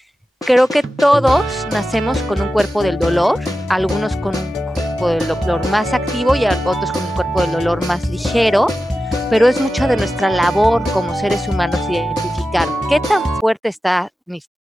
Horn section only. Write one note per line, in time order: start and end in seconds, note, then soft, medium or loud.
1.28 1.69 A3 loud
1.28 1.69 A4 loud
1.71 1.89 F#3 medium
1.71 1.88 F#4 medium
1.93 2.10 A3 medium
1.93 2.10 A4 loud
2.14 2.32 B3 medium
2.14 2.32 B4 medium
2.36 2.54 A3 medium
2.36 2.54 A4 medium
4.76 7.99 F#3 medium
4.76 7.99 D4 medium
4.76 7.99 A4 medium
9.12 11.47 F#3 medium
9.12 11.47 D4 medium
9.12 11.47 B4 loud
12.59 13.41 A3 medium
12.59 13.41 F#4 medium
12.59 13.41 C#5 medium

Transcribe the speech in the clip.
Creo que todos nacemos con un cuerpo del dolor, algunos con un cuerpo del dolor más activo y otros con el cuerpo del dolor más ligero, pero es mucho de nuestra labor como seres humanos identificar qué tan fuerte está mi